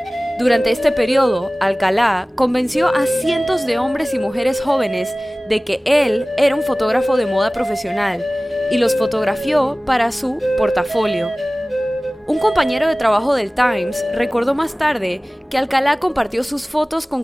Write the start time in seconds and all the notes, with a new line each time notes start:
0.05 G5
0.11 F5
0.44 C5
0.76 D5
1.08 C5
1.41 D5
2.74 C5
3.23 E5
3.68 D5
4.01 C5
4.33 C5
4.66 D#5
4.79 E5
5.93 C5
6.25 D5
6.89 C5
7.22 D5
7.54 F5
7.85 F5
8.11 F5
8.18 D5
8.49 D5
8.84 C5
9.14 D5
10.40 C5
10.89 E5
11.37 D5
11.69 C5
12.02 C5
12.33 E5
13.60 C5
13.91 D5